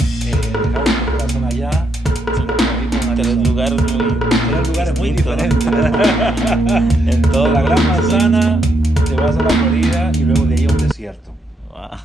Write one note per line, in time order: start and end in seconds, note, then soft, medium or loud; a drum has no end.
0.00 0.45 A#1 medium
0.00 10.92 A#3 medium
0.21 closed hi-hat medium
0.33 kick loud
0.33 cross-stick soft
0.33 closed hi-hat medium
0.43 0.63 A1 medium
0.43 closed hi-hat medium
0.55 cross-stick medium
0.64 1.06 A#1 medium
0.64 kick medium
0.76 cross-stick medium
0.86 snare loud
0.86 closed hi-hat medium
1.08 1.71 C2 medium
1.08 cross-stick medium
1.19 closed hi-hat medium
1.29 closed hi-hat medium
1.51 closed hi-hat medium
1.72 2.14 A#1 medium
1.72 kick loud
1.72 closed hi-hat medium
1.94 closed hi-hat medium
2.06 kick loud
2.06 cross-stick soft
2.06 closed hi-hat medium
2.16 3.00 A#1 loud
2.16 closed hi-hat medium
2.27 cross-stick medium
2.37 kick medium
2.49 cross-stick medium
2.59 snare loud
2.59 closed hi-hat medium
2.92 snare soft
2.92 closed hi-hat medium
3.02 3.44 A#1 loud
3.02 closed hi-hat medium
3.24 closed hi-hat medium
3.45 3.90 A#1 medium
3.45 kick loud
3.45 closed hi-hat medium
3.67 closed hi-hat soft
3.78 kick loud
3.78 cross-stick medium
3.78 closed hi-hat soft
3.88 4.08 A1 medium
3.88 closed hi-hat medium
4.00 cross-stick medium
4.10 4.51 A#1 loud
4.10 kick medium
4.21 cross-stick medium
4.31 snare loud
4.31 closed hi-hat medium
4.53 5.16 C2 loud
4.53 cross-stick medium
4.65 closed hi-hat medium
4.74 closed hi-hat medium
4.96 closed hi-hat soft
5.18 5.59 A#1 medium
5.18 kick loud
5.18 closed hi-hat medium
5.39 closed hi-hat soft
5.51 kick loud
5.51 cross-stick medium
5.51 closed hi-hat soft
5.61 6.46 A#1 loud
5.61 closed hi-hat medium
5.73 cross-stick medium
5.82 kick medium
5.94 cross-stick medium
6.04 snare loud
6.04 closed hi-hat medium
6.37 snare soft
6.37 closed hi-hat soft
6.47 6.89 A#1 loud
6.47 closed hi-hat medium
6.69 closed hi-hat soft
6.90 7.54 D#2 medium
6.90 kick loud
6.90 closed hi-hat medium
7.12 closed hi-hat soft
7.24 kick loud
7.24 cross-stick medium
7.24 closed hi-hat soft
7.34 closed hi-hat medium
7.45 cross-stick medium
7.55 7.97 D#2 medium
7.55 kick medium
7.67 cross-stick medium
7.77 snare loud
7.77 closed hi-hat medium
7.98 8.62 F2 loud
7.98 cross-stick medium
8.10 closed hi-hat soft
8.20 closed hi-hat medium
8.42 closed hi-hat soft
8.63 9.05 D#2 medium
8.63 kick loud
8.63 closed hi-hat medium
8.85 closed hi-hat soft
8.96 kick loud
8.96 cross-stick soft
8.96 closed hi-hat medium
9.06 9.91 D#2 medium
9.06 closed hi-hat medium
9.18 cross-stick medium
9.28 kick medium
9.40 cross-stick medium
9.49 snare loud
9.49 closed hi-hat medium
9.83 snare soft
9.83 closed hi-hat medium
9.93 10.34 D#2 loud
9.93 closed hi-hat medium
10.14 closed hi-hat soft
10.36 10.81 D#2 loud
10.36 kick loud
10.36 closed hi-hat medium
10.57 closed hi-hat medium
10.69 kick loud
10.69 cross-stick soft
10.69 closed hi-hat medium
10.79 10.92 D2 loud
10.79 closed hi-hat medium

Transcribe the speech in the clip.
Eh, dejamos nuestro corazón allá nos movimos a tres lugares muy tres lugares muy diferentes ¿verdad? en todo la gran manzana te vas a la Florida y luego de ahí a un desierto.